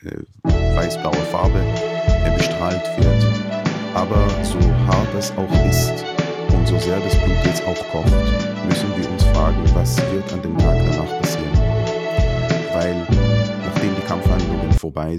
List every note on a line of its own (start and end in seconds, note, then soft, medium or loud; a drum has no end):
0.45 2.95 E3 medium
0.45 2.97 D4 medium
0.49 0.73 E1 loud
0.49 3.00 E3 medium
0.49 8.03 D4 medium
0.49 3.00 F#4 medium
0.49 2.98 F#4 medium
0.49 3.00 A4 loud
0.49 3.00 A4 medium
0.49 0.96 E5 loud
0.49 kick loud
0.49 closed hi-hat loud
0.82 shaker medium
0.98 1.10 F#5 medium
1.12 1.41 D5 medium
1.12 snare loud
1.12 closed hi-hat medium
1.12 tambourine medium
1.44 1.68 A1 medium
1.44 2.98 E5 medium
1.44 kick loud
1.44 shaker medium
1.76 closed hi-hat medium
2.08 2.32 E1 medium
2.08 kick loud
2.08 closed hi-hat medium
2.08 shaker medium
2.38 snare loud
2.38 closed hi-hat medium
2.38 tambourine medium
2.71 closed hi-hat medium
2.71 shaker medium
2.98 5.48 A2 medium
2.98 5.50 G3 medium
2.98 5.51 A3 medium
2.98 5.51 G4 medium
2.98 3.48 D5 loud
2.98 kick loud
3.02 3.26 A1 loud
3.02 5.51 D4 medium
3.02 closed hi-hat loud
3.07 5.53 B4 medium
3.34 shaker medium
3.51 3.63 E5 medium
3.65 4.12 D5 medium
3.65 snare loud
3.65 closed hi-hat medium
3.65 tambourine medium
3.97 shaker medium
4.15 4.49 G1 loud
4.15 4.43 D5 medium
4.15 kick loud
4.29 closed hi-hat medium
4.60 4.98 B1 medium
4.60 kick loud
4.60 closed hi-hat medium
4.60 shaker medium
4.91 5.20 C#5 medium
4.91 snare loud
4.91 closed hi-hat medium
4.91 tambourine medium
5.23 closed hi-hat soft
5.23 shaker medium
5.50 8.01 E3 medium
5.50 8.04 E3 medium
5.50 8.02 D4 medium
5.50 8.04 F#4 medium
5.50 8.04 A4 loud
5.50 6.01 E5 loud
5.55 5.79 E1 loud
5.55 8.04 F#4 medium
5.55 8.05 A4 medium
5.55 kick loud
5.55 closed hi-hat loud
5.87 shaker medium
6.05 6.17 F#5 medium
6.17 6.46 D5 medium
6.17 snare loud
6.17 closed hi-hat medium
6.17 tambourine medium
6.49 6.73 A1 medium
6.49 8.04 E5 loud
6.49 kick loud
6.49 shaker medium
6.82 closed hi-hat medium
7.13 7.37 E1 medium
7.13 kick loud
7.13 closed hi-hat medium
7.13 shaker medium
7.44 snare loud
7.44 closed hi-hat medium
7.44 tambourine medium
7.76 closed hi-hat medium
7.76 shaker medium
8.03 10.54 A2 medium
8.03 10.55 G3 medium
8.03 kick loud
8.07 8.31 A1 loud
8.07 10.57 A3 medium
8.07 10.57 D4 medium
8.07 10.56 D4 medium
8.07 10.57 G4 medium
8.07 8.54 D5 loud
8.07 closed hi-hat loud
8.12 10.58 B4 medium
8.39 snare soft
8.39 shaker medium
8.56 8.68 E5 medium
8.70 9.17 D5 medium
8.70 snare loud
8.70 closed hi-hat medium
8.70 tambourine medium
9.02 shaker medium
9.20 9.55 G1 loud
9.20 9.49 D5 medium
9.20 kick loud
9.34 closed hi-hat medium
9.66 10.03 B1 medium
9.66 kick loud
9.66 closed hi-hat medium
9.66 shaker medium
9.96 10.25 C#5 medium
9.96 snare loud
9.96 closed hi-hat medium
9.96 tambourine medium
10.29 closed hi-hat medium
10.29 shaker medium
10.55 13.06 E3 medium
10.55 13.07 D4 medium
10.60 10.84 E1 loud
10.60 13.10 E3 medium
10.60 14.78 D4 medium
10.60 13.10 F#4 medium
10.60 13.09 F#4 medium
10.60 13.10 A4 loud
10.60 13.10 A4 medium
10.60 11.07 E5 loud
10.60 kick loud
10.60 closed hi-hat loud
10.92 shaker medium
11.09 11.21 F#5 medium
11.23 11.52 D5 medium
11.23 snare loud
11.23 closed hi-hat medium
11.23 tambourine medium
11.54 11.78 A1 medium
11.54 13.08 E5 loud
11.54 kick medium
11.54 shaker medium
11.87 closed hi-hat medium
12.18 12.42 E1 medium
12.18 kick loud
12.18 closed hi-hat medium
12.18 shaker medium
12.49 snare loud
12.49 closed hi-hat medium
12.49 tambourine medium
12.81 closed hi-hat medium
12.81 shaker medium
13.08 14.78 A2 medium
13.08 14.78 G3 medium
13.08 14.78 A3 medium
13.08 14.78 G4 medium
13.08 13.59 D5 loud
13.08 kick loud
13.12 13.36 A1 loud
13.12 14.78 D4 medium
13.12 closed hi-hat loud
13.17 14.78 B4 medium
13.45 shaker medium
13.61 13.74 E5 medium
13.75 14.23 D5 medium
13.75 snare loud
13.75 closed hi-hat medium
13.75 tambourine medium
14.07 shaker medium
14.25 14.60 G1 medium
14.25 14.54 D5 medium
14.25 kick loud
14.39 closed hi-hat medium
14.71 14.78 B1 medium
14.71 kick loud
14.71 closed hi-hat medium
14.71 shaker medium